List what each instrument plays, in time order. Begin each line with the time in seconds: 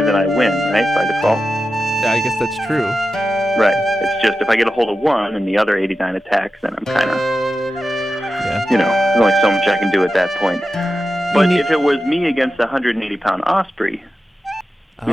Already playing: guzheng D3, dizi D5
0.27 dizi F5
0.74 dizi G5
1.21 guzheng A2, dizi A5
1.71 dizi A5
2.59 dizi G5
2.65 dizi F5
3.13 guzheng G3, dizi G5
6.86 guzheng C3, dizi C5
7.75 dizi F5
7.82 dizi D5
8.22 dizi G5
8.28 dizi F5
8.67 dizi A5
8.72 guzheng G3, dizi G5
9.22 dizi G5
10.08 dizi F5
10.15 dizi D5
10.62 dizi F5
10.67 dizi D5
10.73 guzheng F3, dizi F5
14.45 dizi G5
14.52 dizi A5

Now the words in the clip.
then I win, right, by default? Yeah, I guess that's true. Right. It's just if I get a hold of one and the other 89 attacks, then I'm kind of, Yeah. you know, there's only so much I can do at that point. But need- if it was me against a 180 pound osprey, Oh.